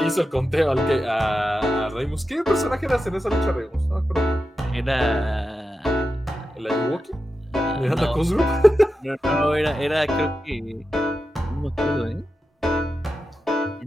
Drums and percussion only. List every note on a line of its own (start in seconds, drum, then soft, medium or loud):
0.15 cajon slap soft
0.36 cajon slap soft
0.56 cajon slap soft
1.00 cajon slap soft
1.20 cajon bass loud
1.20 cajon slap loud
1.42 cajon slap soft
1.84 cajon slap soft
2.05 cajon slap medium
2.26 cajon slap soft
2.69 cajon slap soft
2.89 cajon bass loud
2.89 cajon slap loud
3.10 cajon slap soft
3.53 cajon slap soft
3.73 cajon slap soft
3.94 cajon slap soft
4.38 cajon slap soft
4.58 cajon bass loud
4.58 cajon slap loud
4.80 cajon slap soft
5.01 cajon slap soft
5.22 cajon slap soft
5.42 cajon slap medium
5.64 cajon slap soft
6.07 cajon slap soft
6.27 cajon bass loud
6.27 cajon slap loud
6.49 cajon slap soft
6.69 cajon slap soft
6.91 cajon slap soft
7.12 cajon slap medium
7.33 cajon slap soft
7.76 cajon slap soft
7.97 cajon bass loud
7.97 cajon slap loud
8.18 cajon slap soft
8.60 cajon slap soft
8.81 cajon slap medium
9.03 cajon slap soft
9.24 cajon slap soft
9.66 cajon bass loud
9.66 cajon slap loud
9.87 cajon slap soft
10.08 cajon slap soft
10.30 cajon slap soft
10.50 cajon slap soft
10.72 cajon slap soft
11.15 cajon slap soft
11.35 cajon bass loud
11.35 cajon slap loud
11.58 cajon slap soft
11.78 cajon slap soft
11.99 cajon slap soft
12.20 cajon slap medium
12.42 cajon slap soft
12.62 cajon slap soft
12.84 cajon slap soft
13.05 cajon bass loud
13.05 cajon slap loud
13.26 cajon slap soft
13.47 cajon slap soft
13.69 cajon slap soft